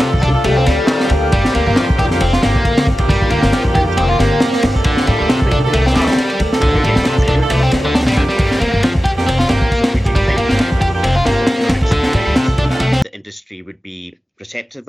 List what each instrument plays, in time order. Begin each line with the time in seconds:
Already playing: horn section A3 D4 F4 A4, ambient pad A4 D5 F5 D6
0.00 overdriven electric guitar C3, ride
0.13 upright bass C2, kick
0.22 upright bass C2, overdriven electric guitar D4, kick, ride
0.34 horn section A3 D4 F4 A4
0.44 upright bass C2, overdriven electric guitar A3, ride
0.57 overdriven electric guitar C4
0.66 upright bass D2, overdriven electric guitar G3, snare, ride
0.87 snare, ride
1.00 snare
1.10 upright bass D2, horn section A#3 D4 F4 G4, ride
1.32 upright bass G1, overdriven electric guitar G3, ambient pad A#4 G5 D6, kick, ride
1.45 snare
1.55 upright bass D2, overdriven electric guitar A#3, ride
1.67 upright bass G1, overdriven electric guitar A#3
1.76 overdriven electric guitar F3, snare, ride
1.90 upright bass F2, kick
1.98 upright bass F2, overdriven electric guitar G4, kick, ride
2.11 horn section A#3 D4 F4 G4, snare
2.20 upright bass F1, overdriven electric guitar C4, ride
2.33 overdriven electric guitar F4, snare
2.42 upright bass G1, overdriven electric guitar A#3, horn section A#3 D4 F4 G4, snare, ride
2.55 kick
2.65 kick, ride
2.78 snare, ride
2.87 upright bass G1, kick
2.98 horn section A#3 D4 F4 G4, kick, ride
3.09 upright bass G1, overdriven electric guitar G3, kick, ride
3.22 kick
3.30 upright bass D2, overdriven electric guitar A#3, ride
3.42 upright bass G1, overdriven electric guitar A#3, snare
3.52 overdriven electric guitar F3, snare, ride
3.64 upright bass F2, kick
3.75 upright bass F2, overdriven electric guitar G4, kick, ride
3.87 horn section A#3 D4 F4 G4
3.97 upright bass F1, overdriven electric guitar C4, ride
4.09 overdriven electric guitar F4
4.19 upright bass G1, overdriven electric guitar A#3, horn section A#3 D4 F4 G4, snare, ride
4.40 snare, ride
4.53 snare
4.63 upright bass G1, snare, ride
4.75 horn section A3 D4 F4 A4, kick
4.84 upright bass D2, overdriven electric guitar D3, ambient pad A4 D5 F5, kick, ride
4.97 snare
5.07 upright bass A2, overdriven electric guitar G3, ride
5.19 upright bass D2, overdriven electric guitar G3
5.29 overdriven electric guitar C3, snare, ride
5.41 upright bass C2, kick
5.51 upright bass C2, overdriven electric guitar D4, kick, ride
5.64 horn section A3 D4 F4 A4
5.73 upright bass C2, overdriven electric guitar A3, ride
5.86 overdriven electric guitar C4, snare
5.95 upright bass D2, overdriven electric guitar G3, horn section A3 D4 F4 A4, snare, ride
6.01 snare, ride
6.07 snare, ride
6.13 snare, ride
6.18 snare, ride
6.30 ride
6.40 upright bass D2, ride
6.52 horn section A3 D4 F4 A4, snare
6.61 upright bass D2, overdriven electric guitar D3, kick, ride
6.75 kick
6.84 upright bass A2, overdriven electric guitar G3, ride
6.96 upright bass D2, overdriven electric guitar G3, snare
7.05 overdriven electric guitar C3, snare, ride
7.18 upright bass C2, kick
7.28 upright bass C2, overdriven electric guitar D4, kick, ride
7.41 horn section A3 D4 F4 A4
7.50 upright bass C2, overdriven electric guitar A3, ride
7.63 overdriven electric guitar C4
7.71 upright bass D2, snare, ride
7.85 overdriven electric guitar D3
7.95 overdriven electric guitar D4, snare, ride
8.01 snare, ride
8.07 upright bass A1, overdriven electric guitar G3, snare, ride
8.12 snare, ride
8.16 upright bass F2, overdriven electric guitar D3, horn section A#3 D4 F4 G4, kick, ride
8.29 overdriven electric guitar G3, snare
8.38 upright bass G1, overdriven electric guitar G3, kick, crash, ride
8.51 snare
8.60 upright bass D2, overdriven electric guitar A#3, ride
8.72 upright bass G1, overdriven electric guitar A#3
8.83 overdriven electric guitar F3, snare, ride
8.95 upright bass F2, kick
9.04 upright bass F2, overdriven electric guitar G4, kick, ride
9.17 horn section A#3 D4 F4 G4, snare
9.27 upright bass F1, overdriven electric guitar C4, ride
9.38 overdriven electric guitar F4, snare
9.49 upright bass G1, overdriven electric guitar A#3, horn section A#3 D4 F4 G4, snare, ride
9.61 kick
9.71 kick, ride
9.84 snare, ride
9.94 upright bass G1, kick
10.05 horn section A#3 D4 F4 G4, kick, ride
10.15 upright bass G1, overdriven electric guitar G3, kick, ride
10.28 kick
10.37 upright bass D2, overdriven electric guitar A#3, ride
10.49 upright bass G1, overdriven electric guitar A#3, snare
10.59 overdriven electric guitar F3, snare, ride
10.72 upright bass F2, kick
10.81 upright bass F2, overdriven electric guitar G4, kick, ride
10.94 horn section A#3 D4 F4 G4
11.03 upright bass F1, overdriven electric guitar C4, ride
11.16 overdriven electric guitar F4
11.25 upright bass G1, horn section A#3 D4 F4 G4, overdriven electric guitar A#3, snare, ride
11.47 snare, ride
11.60 snare
11.69 upright bass G1, snare, ride
11.82 horn section A3 D4 F4 A4, kick
11.91 upright bass D2, overdriven electric guitar D3, kick, ride
12.03 snare
12.13 upright bass A2, overdriven electric guitar G3, ride
12.26 upright bass D2, overdriven electric guitar G3
12.36 overdriven electric guitar C3, snare, ride
12.48 upright bass C2, kick
12.58 upright bass C2, overdriven electric guitar D4, kick, ride
12.70 horn section A3 D4 F4 A4, snare
12.80 upright bass C2, overdriven electric guitar A3, ride
12.92 overdriven electric guitar C4, snare